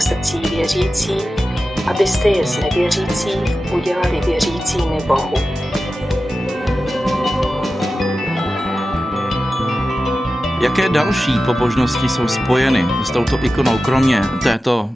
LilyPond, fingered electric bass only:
\new Staff \with { instrumentName = "Fingered electric bass" } { \clef bass \time 7/8 \key g \major \tempo 4 = 159 g,,4 fis,,16 g,,16 r16 g,,8 r16 a,,8 r8 | b,,8 r8 dis,16 fis,16 r16 b,,16 r16 b,,16 r16 b,8 r16 | a,,4 g,,16 a,,16 r16 a,,8 r16 f,,8 r8 | e,,8 r8 a,,16 b,,16 r16 e,,16 r16 e,,16 r16 fis,,8 r16 |
g,,4 fis,,16 g,,16 r16 g,,8 r16 b,,8 r8 | g,,8 r8 b,,16 d,16 r16 g,,16 r16 g,,16 r16 g,8 r16 | g,8 r16 e8 g,16 r16 g,8 r16 e,16 r16 g,8 | c,8 r16 a,8 c,16 r16 c,8 r16 b,,16 r16 e,8 |
b,,8 r16 a,8 b,,16 r16 b,,8 r16 a,,16 r16 d,8 | c,8 r16 a,8 c,16 r16 c,8 r16 b,,16 r16 d,8 | g,,8 r16 e,8 g,,16 r16 g,,8 r16 e,,16 r16 b,,8 | }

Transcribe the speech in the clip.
srdcí věřících, abyste je z nevěřících udělali věřícími Bohu. Jaké další pobožnosti jsou spojeny s touto ikonou, kromě této